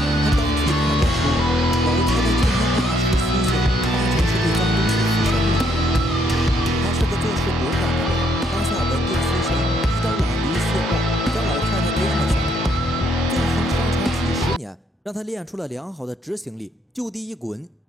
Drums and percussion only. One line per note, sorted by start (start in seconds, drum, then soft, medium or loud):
0.32 kick medium
0.32 ride medium
0.68 ride loud
1.02 kick loud
1.02 crash loud
1.73 ride medium
2.08 ride loud
2.43 kick loud
2.43 crash loud
2.78 snare loud
3.13 kick medium
3.13 ride medium
3.48 ride loud
3.66 kick medium
3.83 ride medium
4.19 kick loud
4.19 ride loud
4.55 ride medium
4.89 ride loud
5.26 ride medium
5.60 snare loud
5.60 ride loud
5.95 kick medium
5.95 ride medium
6.29 ride loud
6.48 kick medium
6.66 ride medium
7.01 kick loud
7.01 crash medium
7.72 crash medium
8.42 snare loud
8.42 crash medium
9.14 crash medium
9.83 kick loud
9.83 crash medium
10.19 kick medium
10.54 crash medium
11.26 snare loud
11.26 crash medium
11.96 crash medium
12.30 kick medium
12.65 kick loud
12.65 crash medium
13.36 crash medium
14.05 snare loud
14.05 crash medium